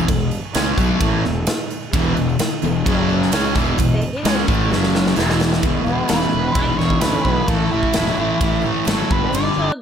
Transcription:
0.08 E1 E2 B2, kick, ride bell, tambourine
0.31 tambourine
0.44 tambourine
0.55 C#2 C#3 G#3 C#4, snare, ride bell, tambourine
0.78 B1 B2 F#3 B3, kick, tambourine
1.01 A1 A2 E3 A3, kick, ride bell
1.24 E1 E2 B2, snare, tambourine
1.47 snare, ride bell, tambourine
1.70 tambourine
1.82 tambourine
1.93 E1 E2 B2 E3, kick, ride bell, tambourine
2.16 E1 E2 B2, tambourine
2.29 tambourine
2.39 muted distorted electric guitar stroke, muted fingered electric bass stroke, snare, ride bell, tambourine
2.51 tambourine
2.62 E1 E2 B2, tambourine
2.86 F#1 F#2 C#3 F#3, kick, ride bell
3.09 tambourine
3.22 snare
3.32 C#2 C#3 G#3 C#4, snare, ride bell, tambourine
3.55 E1 E2 B2 E3, kick, tambourine
3.78 E1 E2 B2, kick, ride bell, tambourine
4.02 tambourine
4.13 tambourine
4.25 C#2 C#3 G#3 C#4, snare, ride bell, tambourine
4.36 snare, tambourine
4.48 A1 A2 E3 A3, kick, tambourine
4.60 tambourine
4.70 F#1 F#2 C#3 F#3, snare, tambourine
4.82 snare, tambourine
4.94 snare, tambourine
5.05 snare, tambourine
5.16 E1 E2 B2 E3, snare, tambourine
5.28 snare, tambourine
5.40 snare, tambourine
5.52 snare, tambourine
5.62 E1 E2 B2 E3 G#3 B3 E4, kick, ride bell
5.86 E1 E2 B2 E3 G#3 B3 E4
6.08 E1 E2 B2 C#3 E3 G#3 B3 E4 B4, snare, ride bell, tambourine
6.21 snare
6.32 E1 E2 B2 G#3 B3 E4
6.55 E1 E2 B2 E3 G#3 B3 E4, kick, ride bell
6.78 E1 E2 B2 E3 G#3 B3 E4 C#5, snare
6.90 kick
7.01 D2 E2 B2 C#3 E3 G#3 B3 E4 B4, snare, ride bell, tambourine
7.24 B1 E2 B2 B3 E4 B4, kick
7.28 E3 G#3
7.48 A1 A2 E3 A3 C#4 E4 A4, kick, ride bell
7.71 A1 A2 E3 C#4 E4
7.83 kick
7.93 E1 A2 E3 F#3 A3 C#4 E4, snare, ride bell, tambourine
8.07 snare
8.17 A1 A2 E3 A3 C#4 E4
8.41 A1 A2 E3 A3 C#4 E4, kick, ride bell
8.62 A2 E3 C#4 E4
8.66 A3
8.85 G#1 A2 E3 A3 C#4 E4 A4, snare, ride bell, tambourine
8.89 F#3
9.09 G1 G2 D3 G3 B3 D4 G4 B4, kick
9.32 G1 G2 D3 G3 B3 D4 G4 D5, ride bell
9.56 G1 G2 D3 G3 B3 D4 G4

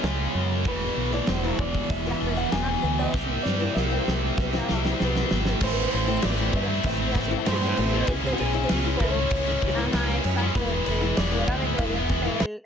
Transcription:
Already playing: C#3 G#3 C#4
0.03 C#2 C#3 G#3 C#4, snare, open hi-hat
0.19 muted steel-string acoustic guitar stroke
0.35 F#2
0.64 E1 E2 B2 E3 B4, kick, open hi-hat
0.82 muted steel-string acoustic guitar stroke
0.97 B1
1.12 E3 G#3 B3 E4 D5
1.27 E1 C5, muted steel-string acoustic guitar stroke, snare, open hi-hat
1.44 E3 G#3 B3 E4
1.59 E1 D5, kick
1.75 kick
1.90 E1 E5, muted steel-string acoustic guitar stroke, kick, open hi-hat
2.06 E3 G#3 B3 E4
2.20 E1 E2 B2 E3
2.36 E3 G#3 B3 E4 F#5
2.50 E1 E2 B2 E3 G#5, snare, open hi-hat
2.68 muted steel-string acoustic guitar stroke
2.83 D2
2.99 E5
3.13 C2 C3 G3 C4, kick, snare
3.29 muted steel-string acoustic guitar stroke
3.43 G2 D5, snare
3.60 E3 G3 C4 E4
3.75 C2 E5, muted steel-string acoustic guitar stroke, snare
3.90 E3 G3 C4 E4
4.08 C2, snare
4.37 C2, muted steel-string acoustic guitar stroke, kick, snare
4.53 E3 G3 C4 E4, snare
4.68 C2 C3 G3 C4, snare
4.84 E3 G3 C4 E4, snare
4.99 C2 C3 G3 C4, snare
5.15 muted steel-string acoustic guitar stroke, snare
5.31 G#1, snare
5.45 snare
5.60 A1 A2 E3 A3 C4 E4 C5, kick, crash
5.77 muted steel-string acoustic guitar stroke
5.91 A1 E3 A3 C4 E4 C5, crash
6.07 E3 A3 C4 E4, muted distorted electric guitar stroke
6.22 A1 A2 E3 A3 C4 E4 D5, muted steel-string acoustic guitar stroke, snare, crash
6.37 E3 A3 C4 E4
6.52 G2 E3 A3 C4 E4, muted steel-string acoustic guitar stroke, kick, crash
6.56 E5
6.69 A3 C4 E4
6.83 A1 E3 A3 C4 E4 E5, kick, crash
7.00 A3 C4 E4
7.14 E3 A3 C4 E4, kick, crash
7.19 E4
7.30 E3 A3 C4 E4, muted distorted electric guitar stroke
7.46 G2 A2 E3 A3 C4 E4 C5, snare, crash
7.62 A3 C4 E4, snare
7.77 A1 E3 A3 C4 E4, muted distorted electric guitar stroke, crash
7.92 A3 C4 E4
8.06 C#2 C#3 E3 G#3 C#4 E4 G#4, kick, crash
8.24 muted steel-string acoustic guitar stroke
8.33 F#4
8.38 B1 C#3 G#3 C#4 E4 G#4, crash
8.53 E3 G#3 C#4 E4, muted distorted electric guitar stroke
8.69 C#2 C#3 G#3 C#4 E4, muted steel-string acoustic guitar stroke, snare, crash
8.84 E3 G#3 C#4 E4
8.99 C#2 C#3 G#3 C#4 E4 C#5, muted steel-string acoustic guitar stroke, kick, crash
9.14 G#3 C#4 E4
9.30 C#2 E3 G#3 C#4 E4, kick, crash
9.45 G#3 C#4 E4
9.60 C#2 C#3 E3 G#3 C#4 E4, kick, crash
9.77 E3 G#3 C#4 E4, muted distorted electric guitar stroke
9.83 B4
9.92 C#2 C#3 G#3 C#4 E4, snare, crash
10.08 G#3 C#4 E4, snare
10.23 F#2 C#3 E3 G#3 C#4 E4, muted distorted electric guitar stroke, crash
10.38 G#3 C#4 E4
10.55 E1 E3 G#3 B3 E4 B4, kick, crash
10.71 muted steel-string acoustic guitar stroke
10.86 E1 E3 G#3 B3 E4 B4, crash
11.01 E3 G#3 B3 E4, muted distorted electric guitar stroke
11.17 E1 E3 G#3 B3 E4 D5, muted steel-string acoustic guitar stroke, snare, crash
11.31 E3 G#3 B3 E4
11.46 D2 E3 G#3 B3 E5, muted steel-string acoustic guitar stroke, kick, crash
11.51 E4
11.64 G#3 B3 E4
11.78 E1 E3 G#3 B3 E4 E5, kick, crash
11.95 G#3 B3 E4
12.09 E3 G#3 B3 E4, kick, crash
12.25 E3 G#3 B3 E4, muted distorted electric guitar stroke
12.40 D2 E3 G#3 B3 B4, snare, crash

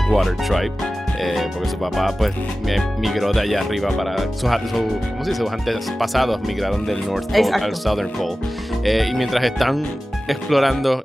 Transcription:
Already playing: F#1 G#5 B5
0.10 G#3 C#4 F#4
0.23 cross-stick, closed hi-hat
0.38 F#1 G#3 C#4 G#4 F#5 A#5, closed hi-hat
0.51 G#3 C#4 G#4, kick, closed hi-hat, short guiro
0.79 F#2 G#3 C#4 F#4 F5 G#5, cross-stick, closed hi-hat, short guiro
0.89 G#5
0.94 G#5, closed hi-hat
1.04 D#2 G#5, kick, closed hi-hat, short guiro, long guiro
1.11 G#5
1.20 G#3 C#4 F#4 G#5
1.26 G#5
1.36 G#3 C#4 F#4 F#5 A#5, cross-stick, closed hi-hat
1.52 closed hi-hat
1.64 G#3 C#4 F#4, kick, closed hi-hat, short guiro
1.91 F#1 G#3 C#4 F#4 F5 G#5, closed hi-hat
2.08 closed hi-hat
2.20 F#1, kick, closed hi-hat, long guiro
2.36 G#3 C#4 F#4
2.49 cross-stick, closed hi-hat
2.64 F#1 G#3 C#4 F4, closed hi-hat
2.77 G#3 C#4 F#4 C#5 G#5, kick, closed hi-hat, short guiro
3.05 F#2 G#3 C#4 G#4 D#5 F#5, cross-stick, closed hi-hat, short guiro
3.20 closed hi-hat
3.33 D#2, kick, closed hi-hat, short guiro, long guiro
3.48 G#3 C#4 F#4
3.61 G#3 C#4 G#4, cross-stick, closed hi-hat
3.77 closed hi-hat
3.89 G#3 C#4 F#4, kick, closed hi-hat, short guiro
4.18 F#1 G#3 C#4 D#4, cross-stick, closed hi-hat
4.33 closed hi-hat
4.45 F#1 F#5, kick, crash, long guiro
4.54 F#5
4.61 A#3 C#4 F#4 F#5
4.69 F#5
4.74 F#5, cross-stick, closed hi-hat
4.84 F#5
4.88 F#1 A#3 C#4 F#4 F#5, closed hi-hat
5.01 A#3 C#4 F#4 F#5, kick, closed hi-hat, short guiro
5.10 F#5
5.18 F#5
5.25 C#4 F#5
5.29 F#2 A#3 F#4, closed hi-hat, short guiro
5.34 F#5
5.41 F#5
5.46 F#5, closed hi-hat
5.58 A#5, kick, closed hi-hat, long guiro
5.73 A#3 C#4 G#4
5.86 A#3 C#4 F#4 G#5, cross-stick, closed hi-hat, short guiro
6.02 closed hi-hat
6.14 A#3 C#4 F#4 F#5, kick, closed hi-hat, short guiro
6.31 D#2
6.43 A#1 A#3 C#4 F#4, cross-stick, closed hi-hat
6.60 closed hi-hat
6.72 D#2 D#5, kick, closed hi-hat, long guiro
6.80 D#5
6.86 A#3 D#4 F4 D#5
6.96 D#5
7.02 D#5, cross-stick, closed hi-hat
7.11 A#3 D#4 D#5
7.15 D#2 F4 D#5, closed hi-hat
7.26 A#3 D#4 G#4 D#5, kick, closed hi-hat, short guiro
7.32 D#5
7.40 D#5
7.45 D#5, cross-stick
7.54 D#3 A#3 D#4 G#4 D#5, closed hi-hat, short guiro
7.63 D#5
7.71 D#5, closed hi-hat
7.77 D#5
7.84 D#5, kick, closed hi-hat, long guiro
7.92 D#5
7.99 A#3 D#4 F4 D#5
8.08 D#5
8.13 A#3 D#4 F4 D#5, cross-stick, closed hi-hat, short guiro
8.23 D#5
8.30 closed hi-hat
8.41 A#3 D#4 G#4, kick, closed hi-hat, short guiro
8.58 C#2, cross-stick
8.69 A#1 A#3 D#4 F4, cross-stick, closed hi-hat
8.87 closed hi-hat
8.99 G#1 F#5, kick, closed hi-hat, long guiro
9.07 F#5
9.14 B3 D#4 G#4 F#5
9.21 F#5
9.28 F#5, cross-stick, closed hi-hat
9.38 F#5
9.42 G#1 B3 D#4 G#4 F#5, closed hi-hat
9.55 B3 D#4 F4 G#5, kick, closed hi-hat, short guiro
9.83 G#2 B3 D#4 G#4, closed hi-hat, short guiro
10.00 closed hi-hat
10.13 G#5, kick, closed hi-hat, long guiro
10.27 B3 D#4 G#4
10.41 B3 D#4 G#4, cross-stick, closed hi-hat, short guiro
10.57 F#5, closed hi-hat
10.64 F#5
10.69 B3 D#4 G#4 F#5, kick, closed hi-hat, short guiro
10.79 F#5

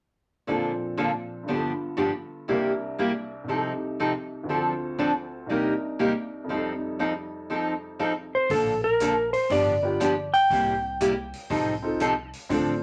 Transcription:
0.47 A#2 D3 F3 A#3 C4 D4 A4
0.97 A#2 D3 F3 A#3 D4 A4
1.43 G2 D3
1.48 G2 D3 F3 B3 D4 G4
1.53 F4 A4
1.97 G2 D3 F3 B3 D4 G4
2.48 C2 C3 G3 A#3 D4 E4 G4 A#4
2.99 C3 G3 A#3 E4 G4
3.44 C2 C3
3.48 C3 F3 C4 D#4 G4 A4
3.54 A4
4.00 C3 F3 C4 D#4 A4
4.44 D2 D3
4.49 D3 F3 C4 D4 F4 A4
4.54 A4
4.99 D3 F3 C4 D4 A4
5.46 C2 C3 G3 A#3 D4 D#4
5.50 D#4 G4 A#4
5.99 C3 G3 A#3 D#4 G4
6.44 F2 C3
6.49 F3 G3 C4 D#4 A4
6.55 A4
6.99 F3 C4 D#4 A4
7.50 F3 C4 D#4 A4
7.99 F3 C4 D#4 A4
8.35 C5
8.50 A#1 D3 F3 A#3 D4 A4, kick, open hi-hat
8.84 A#4
9.00 D3 F3 A#3 D4 A4, closed hi-hat
9.33 C5, open hi-hat
9.50 G1 D3 F3 B3 D4 G4 D5, kick, open hi-hat
9.83 B3 D4 F4 G4
10.00 D3 F3 B3 D4 G4, closed hi-hat
10.34 G5, open hi-hat
10.50 C2 C3 G3 A#3 E4 G4, kick, open hi-hat
11.01 C3 G3 A#3 E4 G4, closed hi-hat
11.33 open hi-hat
11.50 C2 C3 F3 C4 D#4 A4, kick, open hi-hat
11.82 C4 D#4 F4 A4
12.00 C3 F3 C4 D#4 A4, closed hi-hat
12.33 open hi-hat
12.49 D2 D3 F3 C4 D4 F4 A4, kick, open hi-hat

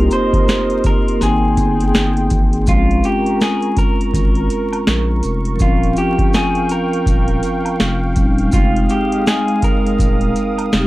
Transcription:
Already playing: A#3 C4 D#4 G4 A#4 D#5 C6
0.11 C5, closed hi-hat, maracas
0.33 kick, closed hi-hat
0.49 snare, closed hi-hat, maracas
0.70 closed hi-hat
0.84 A#4, kick, closed hi-hat, maracas
1.08 closed hi-hat
1.15 A#3
1.19 G#1 C4 D#4 G#4 G5, snare, closed hi-hat, maracas
1.27 G5
1.57 G1, kick, closed hi-hat, maracas
1.80 closed hi-hat
1.95 G1, snare, closed hi-hat, maracas
2.17 closed hi-hat
2.30 G#1, kick, closed hi-hat, maracas
2.53 closed hi-hat
2.63 G#3 C4 A#5, maracas
2.67 A#1 C#4 F4 A#4 C#6, kick, closed hi-hat
2.75 F4
2.91 closed hi-hat
3.04 G4, closed hi-hat, maracas
3.26 closed hi-hat
3.41 G#4, snare, closed hi-hat, maracas
3.62 closed hi-hat
3.77 A#4, kick, closed hi-hat, maracas
4.01 closed hi-hat
4.14 G#1, kick, closed hi-hat, maracas
4.35 closed hi-hat
4.50 closed hi-hat, maracas
4.73 closed hi-hat, high woodblock
4.87 A#1, snare, closed hi-hat, maracas
5.23 F1, closed hi-hat, maracas
5.45 closed hi-hat
5.55 F3 C4
5.59 D#1 C#4 F4 F5 G5, kick, closed hi-hat, maracas
5.67 F4
5.83 closed hi-hat
5.96 G4, closed hi-hat, maracas
6.19 kick, closed hi-hat
6.34 G#4, snare, closed hi-hat, maracas
6.55 closed hi-hat
6.69 A#4, closed hi-hat, maracas
6.93 closed hi-hat
7.06 D#1, kick, closed hi-hat, maracas
7.28 closed hi-hat
7.43 closed hi-hat, maracas
7.65 closed hi-hat, high woodblock
7.80 F1, snare, closed hi-hat, maracas
8.14 D#1 G3 C4 C#4, kick, closed hi-hat, maracas
8.20 D#4
8.38 closed hi-hat
8.45 G#3
8.49 G#3 C4 D#4 D#6, kick, maracas
8.53 F1 F4 G5, closed hi-hat
8.76 closed hi-hat
8.89 G4, closed hi-hat, maracas
9.12 closed hi-hat
9.27 G#4, snare, closed hi-hat, maracas
9.48 closed hi-hat
9.62 A#4, kick, closed hi-hat, maracas
9.86 closed hi-hat
9.99 D#1, kick, closed hi-hat, maracas
10.21 closed hi-hat
10.36 closed hi-hat, maracas
10.58 closed hi-hat, high woodblock
10.72 F1 G3 C4, snare, closed hi-hat, maracas
10.76 G#3 D#4 G4

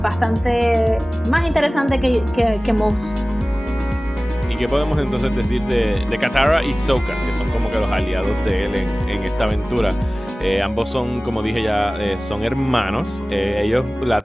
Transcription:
Already playing: F2 F3 F#3 A#3 D#4 F4
0.10 A#3, closed hi-hat
0.23 D#4, closed hi-hat
0.36 F3, kick, closed hi-hat
0.48 F#3, closed hi-hat
0.61 D#2 A#3, closed hi-hat
0.74 D#4, closed hi-hat
0.87 F4, kick, closed hi-hat
0.99 D#4, closed hi-hat
1.12 A#3, closed hi-hat
1.25 F#3, closed hi-hat
1.37 F3, kick, closed hi-hat
1.50 F#3, closed hi-hat
1.63 A#3, closed hi-hat
1.76 D#4, closed hi-hat
1.88 C#2 F3, kick, closed hi-hat
2.01 F#3, closed hi-hat
2.13 A#3, closed hi-hat
2.26 D#4, closed hi-hat
2.39 G#1 F#3 G#3 B3 G#4 D#5, kick, closed hi-hat
2.52 G#4, closed hi-hat
2.65 B3, closed hi-hat
2.77 D#4, closed hi-hat
2.90 F#4, kick, closed hi-hat
3.03 D#4, closed hi-hat
3.15 B3, closed hi-hat
3.28 G#3, closed hi-hat
3.41 F#3 C#4, kick, closed hi-hat
3.53 G#3, closed hi-hat
3.66 A#1 B3, closed hi-hat
3.79 D#4, closed hi-hat
3.92 F#3, kick, closed hi-hat
4.04 G#4, closed hi-hat
4.17 B3, closed hi-hat
4.29 D#4, closed hi-hat
4.42 A#3 F#4, kick, closed hi-hat
4.55 D#4, closed hi-hat
4.68 G#1 G#3 B3, closed hi-hat
4.80 G#3, closed hi-hat
4.93 F#3, kick, closed hi-hat
5.06 G#3, closed hi-hat
5.18 B3, closed hi-hat
5.31 D#4, closed hi-hat
5.44 F#3, kick, closed hi-hat
5.57 G#4, closed hi-hat
5.69 G#1 B3, closed hi-hat
5.82 D#4, closed hi-hat
5.95 F#4, kick, closed hi-hat
6.08 D#4, closed hi-hat
6.21 B3, closed hi-hat
6.33 F#1 G#3, closed hi-hat
6.46 G#1 F#3 A#4, kick, closed hi-hat
6.59 G#3, closed hi-hat
6.71 B3, closed hi-hat
6.84 D#4, closed hi-hat
6.96 F#3 F4, kick, closed hi-hat
7.10 G#4, closed hi-hat
7.22 B3, closed hi-hat
7.35 D#4, closed hi-hat
7.48 D#4 F#4, kick, closed hi-hat
7.60 D#4, closed hi-hat
7.73 A#1 B3, closed hi-hat
7.86 G#3, closed hi-hat
7.99 F#3, kick, closed hi-hat
8.12 G#3, closed hi-hat
8.24 B3 C#4, closed hi-hat
8.37 D#4, closed hi-hat
8.49 F#3 B3, kick, closed hi-hat
8.62 G#4, closed hi-hat
8.75 G#1 B3, closed hi-hat
8.88 D#4, closed hi-hat
9.00 F#4, kick, closed hi-hat
9.13 D#4, closed hi-hat
9.26 B3, closed hi-hat
9.38 G#3, closed hi-hat
9.51 F#3, kick, closed hi-hat
9.64 G#3, closed hi-hat
9.76 G#1 B3, closed hi-hat
9.89 D#4, closed hi-hat
10.02 F#3, kick, closed hi-hat
10.15 G#4, closed hi-hat
10.27 B3, closed hi-hat
10.40 F#1 D#4, closed hi-hat
10.53 C#2 F#3 G#3 C#4 G#4 F#5
10.65 C#5
10.78 C#4
10.91 F#4
11.03 G#4
11.16 F#4
11.29 C#4
11.42 G#3
11.55 F#3 C#4
11.67 G#3
11.79 C#4
11.92 F#4
12.05 F#3
12.18 C#5
12.30 B3 C#4
12.43 F#4
12.56 A#3 G#4 G#5
12.69 F#4
12.81 G#3 C#4
12.94 G#3
13.07 F#3
13.20 G#3
13.32 C#4
13.45 F#4
13.58 F#3
13.71 C#5
13.83 C#4
13.96 F#4
14.09 G#4

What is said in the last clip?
bastante más interesante que, que, que most. ¿Y qué podemos entonces decir de, de Katara y Sokka, que son como que los aliados de él en, en esta aventura? Eh, ambos son, como dije ya, eh, son hermanos. Eh, ellos, la